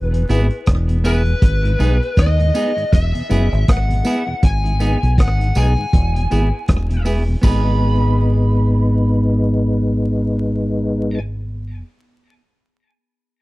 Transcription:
Already playing: E1 B4
0.14 E2 B2, closed hi-hat
0.29 G#1 G#3 B3 E4 G#4, closed hi-hat, tambourine
0.51 closed hi-hat
0.66 E1, kick, cross-stick, closed hi-hat
0.89 E2 B2, closed hi-hat
1.04 G#3 B3 E4 G#4 B4, closed hi-hat, tambourine
1.26 E2 B2, closed hi-hat
1.42 G#1, kick, closed hi-hat
1.64 G#2 D#3, closed hi-hat
1.79 B1 G#3 B3 D#4 G#4, closed hi-hat, tambourine
2.02 closed hi-hat
2.17 D#2 D#5, kick, cross-stick, closed hi-hat
2.39 G#2 D#3, closed hi-hat
2.54 G#3 B3 D#4 G#4, closed hi-hat, tambourine
2.76 G#2 D#3, closed hi-hat
2.93 E1 E5, kick, closed hi-hat
3.14 E2 B2, closed hi-hat
3.29 F#1 G#3 B3 E4 G#4, closed hi-hat, tambourine
3.52 G#1, closed hi-hat
3.68 G#1 F#5, kick, cross-stick, closed hi-hat
3.88 E2 B2, closed hi-hat
4.03 G#3 B3 E4 G#4, closed hi-hat, tambourine
4.26 E2 B2, muted clean electric guitar stroke
4.43 G#1 G#5, kick, closed hi-hat
4.65 G#2 D#3, closed hi-hat
4.80 G#3 B3 D#4 G#4, closed hi-hat, tambourine
5.03 B1, closed hi-hat
5.18 G#1 F#5, kick, cross-stick, closed hi-hat
5.39 G#2 D#3, closed hi-hat
5.55 B1 G#3 B3 D#4 G#4 G#5, closed hi-hat, tambourine
5.78 G#2 D#3
5.93 E1, kick, closed hi-hat
6.15 E2 B2, closed hi-hat
6.30 G#1 G#3 B3 E4 G#4, closed hi-hat, tambourine
6.68 E1, kick, cross-stick, closed hi-hat
6.90 E2 B2, closed hi-hat
7.05 G#3 B3 E4 G#4, open hi-hat, tambourine
7.29 E2 B2
7.42 G#1 G#3 B3 D#4 B5, kick, crash, tambourine
7.47 G#4

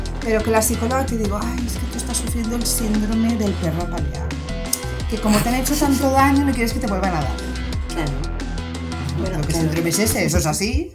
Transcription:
Already playing: E1 E3 B3 B4 E5
0.06 closed hi-hat
0.14 snare
0.23 B4, snare, closed hi-hat
0.39 E2 B3 E4 B4, closed hi-hat
0.57 snare, closed hi-hat
0.65 snare
0.73 E2 B3 E4 B4, closed hi-hat, open hi-hat
0.82 snare
0.90 F#4, closed hi-hat
1.00 snare
1.08 E1, closed hi-hat
1.24 B4, kick, snare, closed hi-hat
1.41 B1 E4, snare, closed hi-hat
1.59 snare, closed hi-hat
1.67 snare, closed hi-hat
1.76 B3 E4 B4, kick, snare, closed hi-hat
1.84 snare, closed hi-hat
1.92 F#4, snare, closed hi-hat
1.97 snare, closed hi-hat
2.02 snare, closed hi-hat
2.10 B3 E4 B4, closed hi-hat
2.19 snare
2.27 E1 B4, kick, closed hi-hat
2.36 closed hi-hat
2.44 E4, closed hi-hat
2.53 snare
2.61 snare, closed hi-hat
2.78 E4, snare, closed hi-hat
2.82 snare, closed hi-hat
2.86 snare, closed hi-hat
2.90 snare, closed hi-hat
2.95 F#4, snare, closed hi-hat
3.12 E2 B3 E4 B4, closed hi-hat
3.29 B4, snare, closed hi-hat
3.38 snare
3.46 E2 B3 E4 B4, closed hi-hat, open hi-hat
3.55 snare
3.63 closed hi-hat
3.72 snare
3.80 E1 E4, closed hi-hat
3.97 F#4, kick, snare, closed hi-hat
4.15 D2, closed hi-hat
4.32 B4, snare, closed hi-hat
4.49 E1 B3 E4 B4 E5, snare, closed hi-hat
4.66 B4, snare, closed hi-hat
4.75 snare
4.83 B1 F#4, closed hi-hat
4.91 snare
5.00 E1 E5, kick, closed hi-hat
5.08 closed hi-hat
5.17 E4, closed hi-hat
5.26 snare
5.34 F#4, snare, closed hi-hat
5.51 snare, closed hi-hat
5.60 snare
5.68 B4, snare, closed hi-hat
5.85 E2 B3 E4 B4, closed hi-hat
6.02 snare, closed hi-hat
6.11 snare
6.19 E2 B3 E4 B4, closed hi-hat, open hi-hat
6.28 snare
6.35 F#4, closed hi-hat
6.45 snare
6.53 E1, closed hi-hat
6.70 B4, kick, snare, closed hi-hat
6.87 B1 E4, closed hi-hat
7.04 snare, closed hi-hat
7.13 snare, closed hi-hat
7.21 B3 E4 B4, kick, snare, closed hi-hat
7.29 snare, closed hi-hat
7.39 F#4, snare, closed hi-hat
7.42 snare, closed hi-hat
7.47 snare, closed hi-hat
7.55 B3 E4 B4, closed hi-hat
7.64 snare
7.72 E1 B4, kick, closed hi-hat
7.81 closed hi-hat
7.89 E4, closed hi-hat
7.98 snare
8.06 snare, closed hi-hat
8.24 E4, closed hi-hat
8.41 F#4, snare, closed hi-hat
8.58 E2 B3 E4 B4, closed hi-hat
8.74 B4, snare, closed hi-hat
8.83 snare
8.92 E2 B3 E4 B4, closed hi-hat, open hi-hat
9.00 snare
9.09 closed hi-hat
9.17 snare
9.26 E1 E4, closed hi-hat
9.43 F#4, kick, snare, closed hi-hat
9.60 E2, snare, closed hi-hat
9.77 B4, snare, closed hi-hat
9.85 snare, closed hi-hat
9.94 B3 E4 B4, snare, closed hi-hat
10.02 snare, closed hi-hat
10.11 E1, snare, closed hi-hat

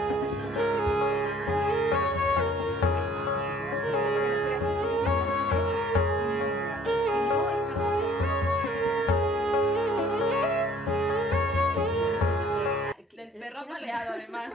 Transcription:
Already playing: C#2 G#2 C#3 G#4
0.10 tabla te
0.22 tabla te
0.33 G#2, tabla ke
0.45 tabla te
0.56 A#4, tabla tin
0.68 A#4
0.73 A#4
0.78 G#4
0.90 C#3 G#4
1.01 tabla na
1.25 tabla na
1.47 C#3 G#4, tabla tin, tabla ge
1.59 G#4
1.70 A#4
1.92 C#5, tabla na, tabla ge
2.03 C#5
2.08 C#2
2.15 C#5, tabla ge
2.37 A#4, tabla na, tabla ge
2.48 A#4
2.60 tabla te
2.68 G#2
2.82 G#4, tabla na, tabla ge
2.94 G#4
3.25 C#3, tabla na
3.72 tabla tin
3.83 C#3 A#4
3.94 G#4 A#4, tabla na
4.05 G#4
4.17 tabla na
4.42 C#2
4.61 G#4, tabla tin, tabla ge
4.72 G#4
4.83 A#4, tabla na
4.95 A#4
5.00 G#2
5.06 C#5, tabla na, tabla ge
5.17 C#5
5.27 C#5, tabla te
5.51 A#4, tabla na, tabla ge
5.56 C#3
5.64 A#4
5.74 tabla te
5.95 G#4, tabla na, tabla ge
6.08 G#4
6.15 C#3
6.41 tabla na
6.74 C#2
6.85 A#4, tabla tin
6.98 A#4
7.07 G#4, tabla na
7.22 G#4
7.30 G#2, tabla na
7.76 G#4, tabla tin, tabla ge
7.81 A#4
7.87 C#3 G#4
8.00 A#4
8.20 C#5, tabla na, tabla ge
8.27 D#5
8.32 C#5
8.42 C#5, tabla ge
8.47 C#3
8.64 A#4, tabla te
8.75 A#4, tabla te
8.86 tabla ke
8.98 tabla te
9.05 C#2, tabla na, tabla ge
9.11 G#4
9.21 G#4
9.53 tabla na
9.61 G#2
9.76 A#4
9.87 G#4 A#4
9.98 E4 G#4, tabla tin
10.09 E4 G#4
10.19 C#3 G#4 A#4, tabla na
10.31 A#4 C#5
10.43 C#5 E5, tabla na
10.54 E5
10.77 C#3
10.87 G#4, tabla tin, tabla ge
10.99 G#4
11.10 A#4, tabla na
11.22 A#4
11.32 C#2 C#5, tabla na, tabla ge
11.46 C#5
11.54 C#5, tabla ge
11.68 C#5
11.77 A#4, tabla tin, tabla ge
11.89 G#2 A#4
12.13 A#4
12.21 G#4, tabla na, tabla ge
12.34 G#4
12.49 C#3
12.66 tabla na

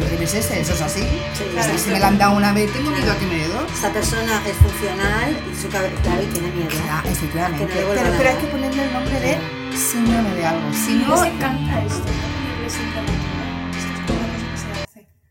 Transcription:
0.01 E1 E2 D5, kick, crash
0.66 crash
1.01 D2 D3, kick, crash
1.37 B4
1.67 A4, crash
2.01 C2 C3 G4, kick, snare, crash
2.37 E4
2.67 crash
3.01 E1 E2, kick, crash
3.67 E1 E2, crash
4.03 D2 D3, kick, crash
4.68 crash
5.03 D2 D3, kick, crash
5.70 crash
6.04 D2 D3, kick, snare, crash
6.71 crash
7.05 D2 D3, kick, crash
7.70 crash
8.05 D2 D3 D5, kick, crash
8.72 crash
9.06 C3 C4, kick, crash
9.40 B4
9.71 A4, crash
10.06 A2 A3 G4, kick, snare, crash
10.42 D4
10.72 crash
11.08 D2 D3, snare
11.39 high tom
11.73 D2 D3, mid tom
11.90 floor tom
12.07 E1 E2, kick, crash
12.73 crash
13.07 F1 F2, kick, crash
13.73 crash
14.07 E1 E2, kick, snare, crash
14.74 D5, crash

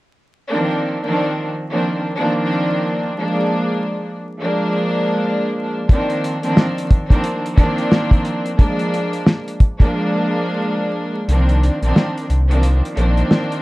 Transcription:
0.49 D#3 F3 A#3 C4 D4
1.04 D#3 F3 A#3 C4 D4
1.71 D#3 F3 A#3 C4 D4
2.17 D#3 F3 A#3 C4 D4
3.19 F3 G#3 A#3 D4
4.40 F3 G#3 A#3 D4
5.89 D#3 F3 A#3 C4 D4, kick, closed hi-hat
6.10 closed hi-hat
6.24 closed hi-hat
6.43 D#3 F3 A#3 C4 D4, closed hi-hat
6.57 snare
6.78 closed hi-hat
6.91 kick, closed hi-hat
7.10 D#3 F3 A#3 C4 D4, kick, closed hi-hat
7.24 closed hi-hat
7.46 closed hi-hat
7.57 D#3 F3 A#3 C4 D4, kick, closed hi-hat
7.78 closed hi-hat
7.92 snare
8.11 kick, closed hi-hat
8.25 closed hi-hat
8.46 closed hi-hat
8.58 F3 G#3 A#3 D4, kick, closed hi-hat
8.79 closed hi-hat
8.94 closed hi-hat
9.13 closed hi-hat
9.26 snare
9.48 closed hi-hat
9.60 kick, closed hi-hat
9.80 F3 G#3 A#3 D4, kick, closed hi-hat
11.28 C2 D#3 F3 A#3 C4 D4, closed hi-hat
11.49 closed hi-hat
11.63 closed hi-hat
11.82 A#1 D#3 F3 A#3 C4 D4, closed hi-hat
11.96 snare
12.18 closed hi-hat
12.30 C2, closed hi-hat
12.49 D#3 F3 A#3 C4 D4, closed hi-hat
12.63 closed hi-hat
12.85 closed hi-hat
12.96 A#1 D#3 F3 A#3 C4 D4, closed hi-hat
13.17 closed hi-hat
13.31 snare
13.52 closed hi-hat

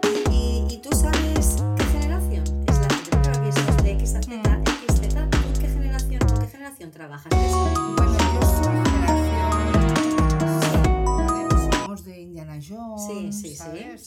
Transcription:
0.03 G#4, snare, clap, open hi-hat
0.15 snare
0.26 C#2, kick, closed hi-hat
0.70 closed hi-hat
0.92 C#2, kick, closed hi-hat
1.14 snare, clap, closed hi-hat
1.36 C#2, kick, closed hi-hat
1.43 closed hi-hat
1.50 closed hi-hat
1.57 G#2, closed hi-hat
1.80 C#2, kick, snare, clap, closed hi-hat
2.02 closed hi-hat
2.46 closed hi-hat
2.68 C#3, kick, closed hi-hat
2.76 closed hi-hat
2.83 closed hi-hat
2.90 snare, clap, closed hi-hat
2.98 closed hi-hat
3.05 closed hi-hat
3.12 C#3, kick, closed hi-hat
3.24 closed hi-hat
3.34 closed hi-hat
3.56 snare, clap, open hi-hat
3.68 C#3, kick
3.78 G#1, kick, closed hi-hat
4.12 B1
4.23 closed hi-hat
4.45 G#1, kick, closed hi-hat
4.67 snare, clap, closed hi-hat
4.89 G#1, kick, closed hi-hat
4.96 closed hi-hat
5.03 closed hi-hat
5.10 closed hi-hat
5.33 G#1, kick, snare, clap, closed hi-hat
5.55 closed hi-hat
5.99 closed hi-hat
6.21 G#2, kick, closed hi-hat
6.28 closed hi-hat
6.36 closed hi-hat
7.31 D#2 A#2 F#3 A#3 F#4, kick, closed hi-hat, crash
7.53 C#6
7.65 E4
7.75 D#6, closed hi-hat
7.97 D#2, kick, closed hi-hat
8.20 A#5, snare, clap, closed hi-hat
8.42 D#2 D#4, kick, closed hi-hat
8.49 closed hi-hat
8.56 closed hi-hat
8.63 A#2, closed hi-hat
8.86 D#2 C#4 B5, kick, snare, clap, closed hi-hat
9.08 D#4 A#5, closed hi-hat
9.52 D#6, closed hi-hat
9.74 D#3 E4, kick, closed hi-hat
9.81 closed hi-hat
9.89 closed hi-hat
9.96 D#4 C#6, snare, clap, closed hi-hat
10.03 closed hi-hat
10.11 closed hi-hat
10.18 D#3, kick, closed hi-hat
10.30 closed hi-hat
10.40 E4, closed hi-hat
10.62 D#4, snare, clap, open hi-hat
10.74 D#3, kick
10.84 G#1 B2 G#3 F#4 D#5, kick, closed hi-hat
11.06 B5
11.18 B1 E4
11.28 D#6, closed hi-hat
11.50 G#1, kick, closed hi-hat
11.72 B5, snare, clap, closed hi-hat

